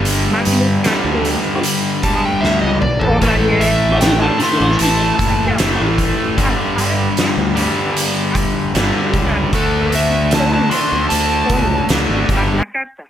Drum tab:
HH |x-x-x-x-x-x-----|x-x-x-x-x-x-x-x-|x-x-x-x-x-x-x-x-|x-x-x-x-x-x-x-x-|
SD |----o-------o---|----o-------o---|----o-------o---|----o-------o---|
T2 |--------------o-|----------------|----------------|----------------|
FT |---------------o|----------------|----------------|----------------|
BD |----------o-----|o---------o---o-|o---------o---o-|o---------o---o-|